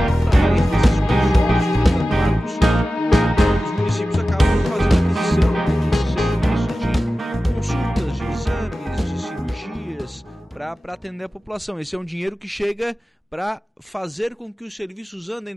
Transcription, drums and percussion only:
0.08 open hi-hat medium
0.22 closed hi-hat medium
0.32 kick loud
0.32 closed hi-hat medium
0.32 cowbell medium
0.32 muted conga medium
0.57 open hi-hat medium
0.57 cowbell medium
0.57 muted conga medium
0.73 closed hi-hat medium
0.83 kick loud
0.83 snare loud
0.83 closed hi-hat medium
0.83 cowbell medium
0.83 high conga medium
1.09 open hi-hat medium
1.09 cowbell medium
1.09 low conga medium
1.23 closed hi-hat medium
1.34 kick loud
1.34 closed hi-hat medium
1.34 cowbell medium
1.34 muted conga medium
1.34 low conga medium
1.60 snare soft
1.60 open hi-hat medium
1.74 closed hi-hat medium
1.86 kick loud
1.86 snare loud
1.86 closed hi-hat medium
1.86 cowbell loud
1.86 high conga medium
2.00 high conga medium
2.11 open hi-hat medium
2.25 closed hi-hat medium
2.62 kick loud
2.62 snare loud
2.62 crash medium
3.13 kick loud
3.13 snare loud
3.38 kick loud
3.38 snare loud
3.38 crash medium
3.78 mid tom medium
3.89 mid tom loud
4.14 floor tom loud
4.28 floor tom loud
4.40 kick loud
4.40 crash loud
4.40 cowbell medium
4.40 muted conga medium
4.65 open hi-hat medium
4.65 cowbell medium
4.65 muted conga medium
4.79 closed hi-hat soft
4.91 kick loud
4.91 snare loud
4.91 closed hi-hat medium
4.91 cowbell medium
4.91 high conga medium
5.16 open hi-hat medium
5.31 closed hi-hat medium
5.42 kick loud
5.42 closed hi-hat medium
5.42 cowbell medium
5.42 muted conga medium
5.42 low conga medium
5.66 snare soft
5.66 open hi-hat medium
5.66 muted conga soft
5.82 closed hi-hat soft
5.92 kick loud
5.92 snare loud
5.92 closed hi-hat medium
5.92 cowbell medium
5.92 high conga medium
6.07 high conga medium
6.18 open hi-hat medium
6.32 closed hi-hat medium
6.43 kick loud
6.43 closed hi-hat medium
6.43 cowbell medium
6.43 muted conga medium
6.69 open hi-hat medium
6.69 cowbell medium
6.69 muted conga medium
6.83 closed hi-hat medium
6.94 kick loud
6.94 snare loud
6.94 closed hi-hat medium
6.94 cowbell medium
6.94 high conga medium
7.19 open hi-hat medium
7.34 closed hi-hat medium
7.45 kick loud
7.45 closed hi-hat medium
7.45 cowbell medium
7.45 muted conga medium
7.70 open hi-hat medium
7.70 muted conga soft
7.70 low conga medium
7.85 closed hi-hat soft
7.96 kick loud
7.96 snare loud
7.96 closed hi-hat medium
7.96 cowbell medium
7.96 high conga medium
8.10 high conga medium
8.22 open hi-hat medium
8.36 closed hi-hat medium
8.47 kick loud
8.47 closed hi-hat medium
8.47 cowbell medium
8.47 muted conga medium
8.72 open hi-hat medium
8.72 cowbell medium
8.72 muted conga medium
8.87 closed hi-hat soft
8.98 kick loud
8.98 snare loud
8.98 closed hi-hat medium
8.98 cowbell medium
8.98 high conga medium
9.23 open hi-hat medium
9.37 closed hi-hat medium
9.48 kick loud
9.48 closed hi-hat medium
9.48 cowbell medium
9.48 muted conga medium
9.48 low conga medium
9.73 open hi-hat medium
9.88 closed hi-hat soft
9.99 kick loud
9.99 snare loud
9.99 closed hi-hat medium
9.99 cowbell medium
9.99 high conga medium
10.14 high conga medium
10.25 open hi-hat medium
10.40 closed hi-hat soft
10.51 kick loud
10.51 closed hi-hat medium
10.51 cowbell medium
10.51 muted conga medium
10.76 open hi-hat medium
10.76 cowbell medium
10.76 muted conga medium
10.91 closed hi-hat soft
11.02 kick loud
11.02 snare loud
11.02 closed hi-hat medium
11.02 cowbell medium
11.02 high conga medium
11.27 open hi-hat medium
11.27 cowbell medium
11.27 low conga medium
11.42 closed hi-hat soft
11.53 kick loud
11.53 high tom medium
11.53 cowbell medium
11.53 muted conga medium
11.68 high tom medium
11.79 mid tom medium
11.79 muted conga soft
11.93 mid tom medium
12.04 kick loud
12.04 mid tom medium
12.04 cowbell medium
12.04 high conga medium
12.18 mid tom medium
12.18 high conga medium
12.29 floor tom loud
12.44 floor tom loud

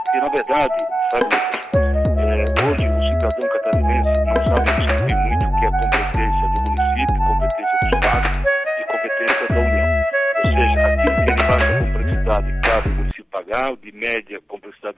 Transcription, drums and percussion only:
0.06 closed hi-hat medium
0.37 closed hi-hat medium
0.79 closed hi-hat medium
1.11 closed hi-hat medium
1.21 cross-stick medium
1.32 clap loud
1.53 clap medium
1.53 closed hi-hat medium
1.63 closed hi-hat medium
1.74 closed hi-hat medium
2.05 closed hi-hat medium
2.47 closed hi-hat medium
2.57 clap loud
2.78 closed hi-hat medium
3.20 closed hi-hat medium
3.31 closed hi-hat medium
3.41 closed hi-hat medium
3.73 closed hi-hat medium
4.15 closed hi-hat medium
4.36 cross-stick medium
4.46 closed hi-hat medium
4.57 cross-stick medium
4.67 clap loud
4.88 clap medium
4.88 closed hi-hat medium
4.98 closed hi-hat medium
5.09 closed hi-hat medium
5.41 closed hi-hat medium
5.82 closed hi-hat medium
5.93 clap loud
6.14 closed hi-hat medium
6.56 closed hi-hat medium
6.66 closed hi-hat medium
6.77 closed hi-hat medium
7.09 closed hi-hat medium
7.50 closed hi-hat medium
7.82 closed hi-hat medium
7.92 cross-stick medium
8.03 clap loud
8.24 clap medium
8.24 closed hi-hat medium
8.34 closed hi-hat medium
9.29 clap loud
11.07 cross-stick medium
11.28 cross-stick medium
11.39 clap loud
11.60 clap medium
12.64 clap loud

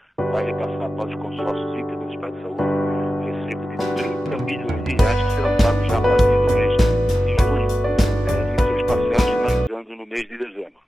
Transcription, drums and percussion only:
3.79 snare soft
3.96 snare soft
4.26 high tom medium
4.39 mid tom medium
4.69 floor tom medium
4.86 floor tom medium
4.99 kick loud
4.99 crash medium
5.30 closed hi-hat medium
5.59 kick loud
5.59 snare loud
5.59 closed hi-hat medium
5.89 closed hi-hat medium
5.89 floor tom medium
6.19 kick loud
6.19 closed hi-hat medium
6.49 closed hi-hat medium
6.49 floor tom medium
6.79 kick loud
6.79 snare medium
6.79 closed hi-hat medium
7.09 snare soft
7.09 closed hi-hat medium
7.39 kick loud
7.39 closed hi-hat medium
7.69 closed hi-hat medium
7.99 kick loud
7.99 snare loud
7.99 closed hi-hat medium
8.29 closed hi-hat medium
8.29 floor tom medium
8.58 kick loud
8.58 closed hi-hat medium
8.88 closed hi-hat medium
8.88 floor tom medium
9.18 kick medium
9.18 snare medium
9.18 closed hi-hat medium
9.48 snare soft
9.48 closed hi-hat medium

